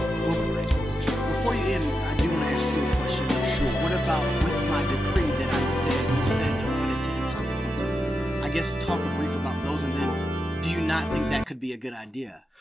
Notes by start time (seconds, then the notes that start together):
Already playing: A1 A2 A3 E4 G4 C5
0.00 C5
0.33 closed hi-hat
0.71 G1, kick, closed hi-hat
0.76 A4
1.07 A3 E4 G4 B4, snare, clap, closed hi-hat
1.11 C4 G4
1.17 C5
1.45 closed hi-hat
1.82 closed hi-hat
1.87 A4
2.18 D2 D3 F#3 A3 C4 D4 F#4 A4 B4, kick, closed hi-hat
2.24 C4 B4
2.56 closed hi-hat
2.93 C2 C5, kick, closed hi-hat
3.29 A3 D4 F#4 A4 E5, snare, clap, closed hi-hat
3.68 E5, closed hi-hat
4.04 F4 B4 D5, closed hi-hat
4.40 G1 G2 B2 F3 G3 D4 F4 F#4 A#4, kick, closed hi-hat
4.49 G4 B4
4.78 closed hi-hat
5.16 F1, kick, closed hi-hat
5.20 C5
5.52 G3 D4 F4 G4, snare, clap
5.56 F4 B4
5.90 snare
6.09 mid tom
6.27 A3, floor tom
6.45 floor tom
6.63 C2 E3 C4 D4 E4 B4 C5 D5
6.67 C4
7.34 G#3
7.39 B1 A3
7.75 B2 D4 E4 C5
7.79 G3
8.53 G3
8.87 F2 G3 A3 D4 F4 G4 G#4
8.97 A4
9.63 E2
9.98 G3 D4 F4 G4
10.08 A4
10.76 A3
11.09 F#1 C3 D3 A3 D4 F#4 C5